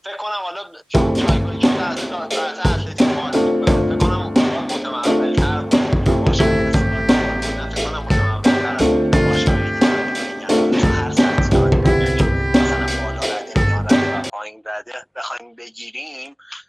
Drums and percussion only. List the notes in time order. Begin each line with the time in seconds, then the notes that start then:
0.94 kick, closed hi-hat
1.15 snare, closed hi-hat
1.27 kick, closed hi-hat
1.63 snare, closed hi-hat
1.96 closed hi-hat
2.30 closed hi-hat
2.65 kick, closed hi-hat
2.98 snare, closed hi-hat
3.33 closed hi-hat
3.67 kick, closed hi-hat
4.00 kick, closed hi-hat
4.36 snare, closed hi-hat
4.69 closed hi-hat
5.03 closed hi-hat
5.38 kick, closed hi-hat
5.71 snare, closed hi-hat
5.93 kick
6.05 kick, closed hi-hat
6.27 kick
6.40 kick, closed hi-hat
6.73 kick, closed hi-hat
7.08 snare, closed hi-hat
7.42 closed hi-hat
7.76 closed hi-hat
8.10 kick, closed hi-hat
8.44 snare, closed hi-hat
8.78 closed hi-hat
9.13 kick, closed hi-hat
9.33 closed hi-hat
9.46 kick, closed hi-hat
9.81 snare, closed hi-hat
10.15 closed hi-hat
10.49 closed hi-hat
10.71 snare
10.83 kick, closed hi-hat
11.16 snare, closed hi-hat
11.38 kick
11.51 kick, closed hi-hat
11.72 kick
11.85 kick, closed hi-hat
12.06 closed hi-hat
12.18 kick, closed hi-hat
12.54 snare, closed hi-hat
12.87 closed hi-hat
13.21 closed hi-hat
13.56 kick, closed hi-hat
13.89 snare, closed hi-hat
14.24 closed hi-hat